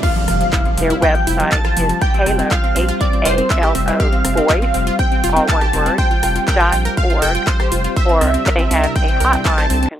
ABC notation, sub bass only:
X:1
M:4/4
L:1/8
Q:1/4=121
K:F
V:1 name="Sub bass" clef=bass
z F,,, z F,,, z F,,, z F,,, | z F,,, z B,,, z F,,, z F,,, | z F,,, z F,,, z F,,, z F,,, | z F,,, z B,,, z F,,, z F,,, |
z C,, z C,, z C,, z C,, |]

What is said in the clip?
Their website is Halo, H A L O Voice, all one word, org, or they have a hotline you can